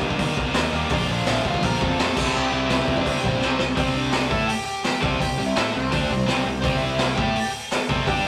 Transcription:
0.00 0.13 G2 medium
0.00 0.71 D#3 loud
0.00 0.72 G3 loud
0.00 0.72 A#3 loud
0.00 0.70 D#4 medium
0.00 kick medium
0.10 kick medium
0.19 0.31 D#3 medium
0.19 kick loud
0.19 open hi-hat medium
0.37 0.49 C2 loud
0.37 kick medium
0.54 0.67 D#2 loud
0.54 snare loud
0.54 open hi-hat medium
0.72 0.84 D#2 loud
0.72 0.90 D#3 medium
0.72 0.91 G3 medium
0.72 0.90 A#3 medium
0.72 0.90 D#4 loud
0.89 1.02 A#1 loud
0.89 2.14 A#2 loud
0.89 2.14 D3 medium
0.89 2.16 F3 loud
0.89 2.16 A#3 loud
0.89 1.09 D4 medium
0.89 kick loud
0.89 open hi-hat medium
0.93 2.17 F4 loud
0.93 1.11 D5 medium
1.08 1.20 A#1 loud
1.08 1.27 D4 medium
1.13 1.30 D5 loud
1.26 1.38 A#1 loud
1.26 1.45 E4 medium
1.26 snare loud
1.26 open hi-hat medium
1.31 1.48 E5 loud
1.45 1.57 G1 medium
1.45 1.63 F4 medium
1.45 kick loud
1.49 1.64 F5 loud
1.54 kick medium
1.62 1.75 A#1 loud
1.62 1.81 A#4 medium
1.62 1.83 A#5 loud
1.62 kick loud
1.62 open hi-hat medium
1.81 1.93 F2 medium
1.81 2.33 A4 medium
1.81 2.38 A5 loud
1.81 kick loud
1.99 2.11 F2 loud
1.99 snare loud
1.99 open hi-hat medium
2.14 2.28 C2 loud
2.14 3.38 C3 loud
2.14 3.39 G3 loud
2.14 3.40 C4 loud
2.14 kick loud
2.14 crash loud
2.18 3.42 E4 loud
2.35 2.47 C2 medium
2.35 2.52 G4 medium
2.35 2.53 G5 loud
2.52 2.64 C2 loud
2.52 2.70 E4 medium
2.52 2.71 E5 loud
2.69 2.81 C2 loud
2.69 2.97 E4 medium
2.69 2.99 E5 medium
2.69 snare loud
2.69 open hi-hat medium
2.88 2.99 F2 medium
2.88 kick medium
2.97 3.23 D4 medium
2.97 3.26 D5 loud
2.97 kick medium
3.06 3.18 C3 loud
3.06 kick loud
3.06 open hi-hat medium
3.24 3.36 A#1 medium
3.24 3.59 C4 medium
3.24 3.59 C5 medium
3.24 kick loud
3.40 3.53 C2 medium
3.40 3.58 C3 medium
3.40 3.58 G3 medium
3.40 3.59 C4 medium
3.40 3.60 E4 medium
3.40 snare medium
3.59 3.71 C2 medium
3.59 snare loud
3.75 4.28 C2 loud
3.75 4.30 C3 loud
3.75 4.29 G3 loud
3.75 4.30 C4 loud
3.75 3.95 C5 medium
3.75 kick loud
3.75 open hi-hat medium
3.80 3.95 C4 medium
3.95 4.12 D4 medium
3.95 4.11 D5 loud
4.12 4.30 D4 medium
4.12 4.32 D5 medium
4.12 snare loud
4.12 open hi-hat medium
4.30 4.48 A2 loud
4.30 4.48 A3 medium
4.30 4.48 E4 medium
4.30 4.49 A4 loud
4.30 4.47 E5 loud
4.30 kick loud
4.48 4.66 G4 medium
4.48 4.64 G5 medium
4.48 open hi-hat medium
4.65 4.84 G4 medium
4.65 4.83 G5 loud
4.84 5.03 G4 medium
4.84 5.03 G5 loud
4.84 snare loud
4.84 open hi-hat medium
5.01 5.20 C2 loud
5.01 5.19 C3 loud
5.01 5.19 G3 medium
5.01 5.21 C4 loud
5.01 5.20 A4 medium
5.01 5.21 A5 loud
5.01 kick loud
5.20 5.38 C2 medium
5.20 5.35 C3 medium
5.20 5.35 G3 medium
5.20 5.47 G4 medium
5.20 5.46 G5 loud
5.20 kick medium
5.20 open hi-hat medium
5.38 5.56 C2 loud
5.38 5.53 C3 medium
5.38 5.53 G3 medium
5.46 5.73 E4 medium
5.46 5.75 E5 medium
5.56 5.74 A2 loud
5.56 5.73 A3 medium
5.56 5.74 E4 loud
5.56 5.74 A4 loud
5.56 snare loud
5.56 open hi-hat medium
5.74 5.92 C2 medium
5.74 5.89 C3 medium
5.74 5.89 G3 medium
5.74 6.43 C4 medium
5.74 6.42 C5 loud
5.91 6.09 D2 loud
5.91 6.09 D3 loud
5.91 6.10 A3 loud
5.91 6.11 D4 loud
5.91 kick loud
5.91 open hi-hat medium
6.10 6.26 C2 medium
6.10 6.25 C3 medium
6.10 6.25 G3 medium
6.26 6.44 C2 loud
6.26 6.43 C3 medium
6.26 6.44 G3 loud
6.26 6.46 C4 loud
6.26 snare loud
6.26 open hi-hat medium
6.44 6.62 C2 medium
6.44 6.60 C3 medium
6.44 6.60 G3 medium
6.61 7.14 C2 loud
6.61 7.17 C3 loud
6.61 7.17 G3 loud
6.61 6.81 C4 medium
6.61 7.17 C4 loud
6.61 6.81 C5 medium
6.61 kick loud
6.61 open hi-hat medium
6.77 7.15 E4 medium
6.77 7.17 E5 loud
6.99 snare loud
6.99 open hi-hat medium
7.15 7.35 A2 loud
7.15 7.36 A3 loud
7.15 7.36 E4 medium
7.15 7.51 G4 medium
7.15 7.50 G5 loud
7.15 kick loud
7.20 7.36 A4 loud
7.36 open hi-hat medium
7.71 8.06 A4 medium
7.71 8.06 A5 medium
7.71 snare loud
7.71 open hi-hat medium
7.89 8.06 C2 loud
7.89 8.07 C3 loud
7.89 8.07 G3 medium
7.89 8.07 C4 loud
7.89 kick loud
8.07 8.28 G2 loud
8.07 8.28 G3 loud
8.07 8.28 D4 loud
8.07 8.25 G4 medium
8.07 8.28 G4 medium
8.07 8.26 G5 medium
8.07 kick loud
8.07 open hi-hat medium

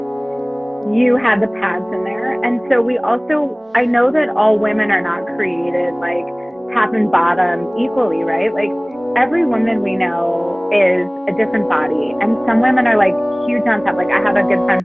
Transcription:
0.00 1.27 C#3 soft
0.00 1.09 B3 soft
0.00 0.40 C#4 soft
0.00 0.93 G#4 medium
0.38 0.84 B3 soft
0.82 1.27 G#3 soft
1.25 3.65 F#3 soft
1.25 3.32 A3 soft
1.25 2.52 A3 soft
1.25 3.51 F#4 medium
2.64 3.11 C#4 soft
3.09 3.56 B3 soft
3.55 3.99 A3 soft
3.99 5.24 F#3 soft
3.99 5.30 A3 soft
3.99 6.48 C#4 soft
3.99 4.45 F#4 soft
4.43 5.31 C#4 soft
5.28 6.53 C#3 soft
5.28 6.51 B3 soft
5.28 6.51 F4 medium
6.52 8.91 F#2 soft
6.52 7.74 B3 soft
6.52 8.93 C#4 soft
6.52 7.33 F#4 medium
7.31 7.73 G#4 soft
7.71 8.13 A3 soft
7.71 8.90 A4 medium
8.11 8.50 C#4 soft
8.51 8.92 C#4 soft
8.90 10.09 B2 soft
8.90 10.13 B3 soft
8.90 10.11 D4 soft
8.90 9.32 B4 medium
9.31 10.12 F#4 medium
10.11 11.03 F#2 soft
10.11 13.46 C#4 medium
10.11 11.03 E4 soft
10.11 11.04 A#4 medium
11.30 13.70 B2 medium
11.30 13.71 D4 soft
11.30 12.13 B4 medium
12.12 12.54 C#5 medium
12.52 13.74 D5 medium
13.73 14.80 B2 medium
13.73 14.80 B3 medium
13.73 14.38 D4 medium
13.73 14.80 C#5 medium
14.36 14.80 B3 medium

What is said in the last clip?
you had the pads in there. And so we also, I know that all women are not created like top and bottom equally, right? Like every woman we know is a different body. And some women are like huge on top. Like I have a good friend,